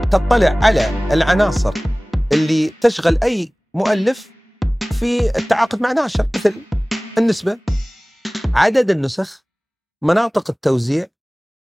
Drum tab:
CC |----------------|----------------|----------------|----------------|
SD |--------o-------|--o-----o-------|--------o-------|--o-----o-------|
BD |o-----o---------|o--o--o---------|o---------------|o--o--o---------|

CC |----------------|x---------------|----------------|
SD |--o-----o-------|------oo--------|----------------|
BD |o-----o---------|o-------o-------|----------------|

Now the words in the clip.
تطلع على العناصر اللي تشغل أي مؤلف في التعاقد مع ناشر مثل النسبة عدد النسخ مناطق التوزيع